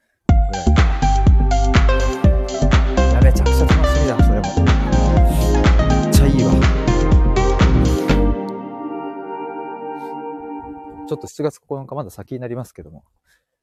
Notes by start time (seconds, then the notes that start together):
0.29 G1 C4 F5, kick, closed hi-hat
0.35 G4
0.53 G5, open hi-hat
0.63 D2 A5
0.67 closed hi-hat
0.78 kick, clap, closed hi-hat
0.87 F5
1.02 G1 G5, open hi-hat
1.16 closed hi-hat
1.27 kick, closed hi-hat
1.40 G1
1.51 F5, open hi-hat
1.64 closed hi-hat
1.75 G1, kick, clap, closed hi-hat
1.89 C5
2.00 C5, open hi-hat
2.13 closed hi-hat
2.24 C2 D5, kick, closed hi-hat
2.41 F4
2.49 open hi-hat
2.54 E5
2.62 G1 D5 A#5, closed hi-hat
2.73 kick, clap, closed hi-hat
2.97 C2 C5 F5, open hi-hat
3.11 closed hi-hat
3.22 kick, closed hi-hat
3.35 C2
3.46 A#4, open hi-hat
3.60 closed hi-hat
3.70 C2, kick, clap, closed hi-hat
3.84 D5
3.95 open hi-hat
4.08 closed hi-hat
4.19 A#1 D#3 G#3 A#3 C4 D#4 F4 G#4 C5 F5, kick, closed hi-hat
4.27 D#5
4.33 high conga
4.44 G#4 G5, closed hi-hat, open hi-hat
4.57 F2 D#3 G#3 A#3 C4 G#4, closed hi-hat
4.68 kick, snare, clap, closed hi-hat
4.87 G#5
4.92 A#1 G5, open hi-hat, low conga
5.06 snare, closed hi-hat, high conga
5.17 F5, kick, closed hi-hat
5.30 A#1, high conga
5.41 closed hi-hat, open hi-hat, low conga
5.54 G#5, snare, closed hi-hat
5.65 A#1, kick, snare, clap, closed hi-hat
5.79 D#5, closed hi-hat, high conga, low conga
5.90 D#3 G#3 A#3 C4 G#4 G5, closed hi-hat, open hi-hat
6.03 closed hi-hat
6.14 F1 A#2 D#3 F3 G3 C4 D#4 G4 A#4 C5, kick, closed hi-hat
6.28 high conga
6.38 G4, closed hi-hat, open hi-hat
6.52 C2 A#2 D#3 F3 G3 C4, closed hi-hat
6.63 kick, snare, clap, closed hi-hat
6.88 F1 F4, closed hi-hat, open hi-hat, low conga
7.01 closed hi-hat, high conga
7.11 kick, closed hi-hat
7.25 F1
7.36 G4, closed hi-hat, open hi-hat, low conga
7.49 snare, closed hi-hat
7.60 C2 A#2 D#3 F3 G3 C4, kick, snare, clap, closed hi-hat
7.74 A#2 D#3 F3 G3 C4, low conga
7.85 snare, closed hi-hat, open hi-hat
7.98 snare, closed hi-hat
8.09 G1 G3 A#3 D4 G4 A#4, snare, clap
8.18 A#4
8.25 G5
8.32 A#5